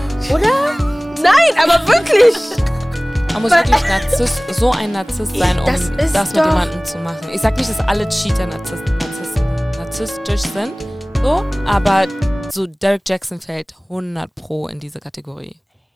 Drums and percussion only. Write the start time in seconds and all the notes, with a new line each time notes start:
0.10 closed hi-hat
0.30 kick, closed hi-hat
0.44 snare, clap, closed hi-hat
0.67 closed hi-hat
0.79 kick, closed hi-hat
1.01 closed hi-hat
1.16 closed hi-hat
1.37 closed hi-hat
1.52 closed hi-hat
1.73 closed hi-hat
1.87 snare, clap, closed hi-hat
2.08 closed hi-hat
2.23 closed hi-hat
2.44 closed hi-hat
2.58 kick, closed hi-hat
2.80 closed hi-hat
2.96 closed hi-hat
3.15 kick, closed hi-hat
3.29 snare, clap, closed hi-hat
3.53 closed hi-hat
3.65 kick, closed hi-hat
3.86 closed hi-hat
4.02 closed hi-hat
4.23 snare, closed hi-hat
4.37 closed hi-hat
4.58 kick, closed hi-hat
4.72 snare, clap, closed hi-hat
4.94 closed hi-hat
5.09 closed hi-hat
5.30 closed hi-hat
5.44 kick, closed hi-hat
5.66 closed hi-hat
5.81 closed hi-hat
6.01 kick, closed hi-hat
6.15 snare, clap, closed hi-hat
6.38 closed hi-hat
6.51 kick, closed hi-hat
6.72 closed hi-hat
6.88 closed hi-hat
7.08 closed hi-hat
7.23 closed hi-hat
7.44 kick, closed hi-hat
7.58 snare, clap, closed hi-hat
7.80 kick, closed hi-hat
7.95 closed hi-hat
8.15 closed hi-hat
8.29 kick, closed hi-hat
8.52 closed hi-hat
8.67 closed hi-hat
8.87 kick, closed hi-hat
9.01 snare, clap, closed hi-hat
9.24 closed hi-hat
9.36 kick, closed hi-hat
9.58 closed hi-hat
9.73 closed hi-hat
9.94 snare, closed hi-hat
10.08 closed hi-hat
10.29 kick, closed hi-hat
10.43 snare, clap, closed hi-hat
10.65 closed hi-hat
10.80 closed hi-hat
11.01 closed hi-hat
11.15 kick, closed hi-hat
11.37 closed hi-hat
11.52 closed hi-hat
11.72 kick, closed hi-hat
11.86 snare, clap, closed hi-hat
12.10 closed hi-hat
12.22 kick, closed hi-hat
12.43 closed hi-hat